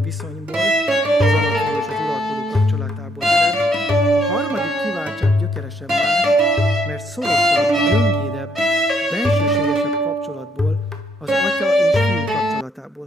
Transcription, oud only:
0.48 0.53 F4 medium
0.54 0.88 E4 medium
0.88 1.05 C#4 medium
1.05 1.22 D4 medium
1.23 1.29 A#3 medium
1.30 1.35 A#3 soft
1.36 1.42 A#3 medium
1.43 1.50 A#3 soft
1.51 1.58 A#3 medium
1.59 1.65 A#3 soft
1.67 1.74 A#3 medium
1.75 1.81 A#3 soft
1.91 2.52 A3 medium
3.22 3.30 F4 medium
3.31 3.36 F4 medium
3.37 3.44 F4 medium
3.45 3.52 F4 medium
3.53 3.59 F4 medium
3.60 3.67 F4 medium
3.74 3.88 E4 medium
3.89 4.49 D4 medium
4.50 4.56 D4 soft
4.57 5.03 C#4 medium
5.06 5.22 E4 medium
5.89 6.02 F4 medium
6.03 6.23 F4 medium
6.24 6.38 D4 medium
6.39 6.71 E4 medium
7.25 7.30 F4 medium
7.30 7.37 E4 medium
7.38 7.56 F4 medium
7.57 7.63 D4 medium
7.64 7.68 D4 soft
7.69 7.77 D4 medium
7.78 7.85 D4 medium
7.87 7.94 D4 medium
7.95 8.02 D4 medium
8.58 9.24 E4 medium
9.25 9.32 D4 medium
9.33 9.38 D4 soft
9.40 9.46 D4 medium
9.47 9.54 D4 soft
9.55 9.63 D4 medium
9.64 9.71 D4 soft
9.76 9.91 D4 medium
11.28 11.97 C#4 medium
11.96 12.27 A#3 medium
12.27 12.61 A3 medium

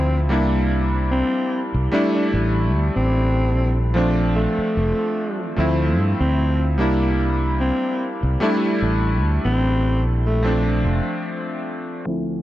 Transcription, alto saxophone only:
0.00 0.20 C4 medium
1.11 1.61 C4 medium
1.93 2.07 D4 medium
2.14 2.27 D4 medium
2.96 3.77 C4 loud
4.36 5.50 A3 medium
6.20 6.68 C4 medium
7.60 8.10 C4 medium
9.45 10.04 C4 loud
10.26 10.53 A3 medium

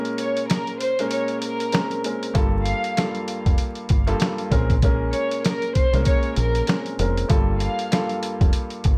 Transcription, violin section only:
0.19 0.47 C#5 medium
0.49 0.77 A#4 medium
0.79 1.08 C5 loud
1.11 1.39 C#5 medium
1.42 1.88 A#4 medium
2.65 3.11 F5 medium
5.13 5.41 C#5 medium
5.46 5.73 A#4 medium
5.75 6.03 C5 loud
6.06 6.34 C#5 medium
6.37 6.83 A#4 medium
7.60 8.06 F5 medium

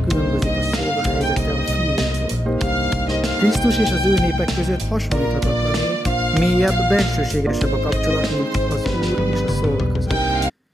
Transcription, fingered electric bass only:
0.11 0.37 C2 medium
0.42 0.81 C2 medium
1.05 1.31 C2 medium
1.37 1.62 C2 medium
1.68 1.93 C2 medium
1.99 2.25 C2 medium
2.31 2.56 A#1 medium
2.62 2.87 C2 medium
2.92 3.31 C2 medium
3.55 3.81 C2 medium
3.87 4.12 C2 medium
4.18 4.43 C2 medium
4.50 4.75 C2 medium
4.81 5.06 G#1 medium
5.12 5.37 A#1 medium
5.43 5.81 A#1 medium
6.06 6.31 A#1 medium
6.37 6.62 A#1 medium
6.68 6.93 A#1 medium
6.99 7.24 A#1 medium
7.31 7.56 G1 medium
7.61 7.87 G#1 medium
7.92 8.31 G#1 medium
8.55 8.80 G#1 medium
8.86 9.11 G1 medium
9.17 9.43 G1 medium
9.49 9.74 G1 medium
9.79 10.05 B1 medium
10.11 10.50 C2 medium

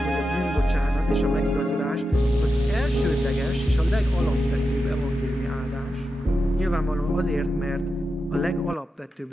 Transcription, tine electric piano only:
0.00 1.08 F3 medium
0.00 1.10 C4 medium
0.00 1.09 C#4 medium
0.00 1.10 D#4 medium
0.00 1.10 G#4 medium
1.08 1.98 F3 medium
1.08 1.98 A3 medium
1.08 1.98 C#4 medium
1.08 1.99 D#4 medium
1.08 1.99 G#4 loud
2.11 2.79 C#3 medium
2.11 2.79 A#3 medium
2.11 2.80 C4 medium
2.11 2.80 G#4 loud
2.93 4.01 C#3 medium
2.93 4.01 A#3 medium
2.93 4.02 C4 medium
2.93 4.03 G#4 medium
4.18 5.95 C#3 medium
4.18 5.95 A#3 medium
4.18 5.96 C4 medium
4.18 5.96 G#4 medium
6.25 6.93 D#3 medium
6.25 6.93 F#3 medium
6.25 6.94 C#4 medium
6.25 6.94 F4 loud
7.07 8.15 D#3 medium
7.07 8.15 F#3 medium
7.07 8.16 C#4 medium
7.07 8.16 F4 medium
8.32 8.73 D#3 medium
8.32 8.73 F#3 medium
8.32 8.73 C#4 medium
8.32 8.73 F4 medium

